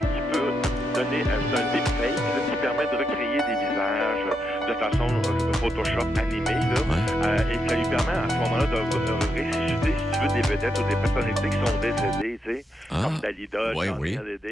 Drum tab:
HH |--x---x---x---x-|----------------|xxxxxxxxxxxxxxxx|xxxxxxxxxxxxxxxx|
CP |----x-------x---|----------------|----x-------x---|----x-------x---|
T2 |----o----o----o-|----------------|-o----o----o----|o----o----o----o|
BD |o---o---o---o---|----------------|o---o---o---o---|o---o---o---o---|

HH |xxxxxxxxxxxxxxxx|
CP |----x-------x---|
T2 |----o----o----o-|
BD |o---o---o---o---|